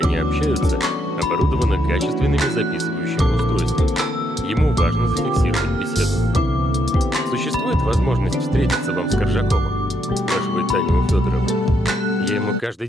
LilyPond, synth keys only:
\new Staff \with { instrumentName = "Synth keys" } { \time 4/4 \key c \lydian \tempo 4 = 76 <e cis' d' fis'>8 r16 <e cis' d' a'>4~ <e cis' d' a'>16 r8 <e cis' d' fis'>4 r8 | <d bes c' a'>8 r16 <d bes c' a'>4~ <d bes c' a'>16 r8 <d bes c' f' g'>4 r8 | <d b c' e'>8 r16 <d b c' g'>4~ <d b c' g'>16 r8 <d b c' d'>4 <bes, b, g a fis'>8~ | <bes, b, g a fis'>8 r16 <b, g a g'>4~ <b, g a g'>16 r8 <b, g a a'>4 r8 | }